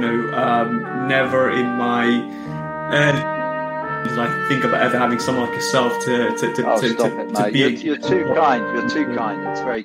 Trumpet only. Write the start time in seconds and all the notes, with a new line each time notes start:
0.03 A4
0.85 F#4
1.24 G4
2.45 D#4
3.83 A4
5.18 A#4
8.03 A#4
8.50 C5
8.98 A#4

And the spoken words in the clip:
know, um, never in my uh, did I think about ever having someone like yourself to to to, oh, to, stop to, it, mate. You're, you're, too kind. You're too kind. It's very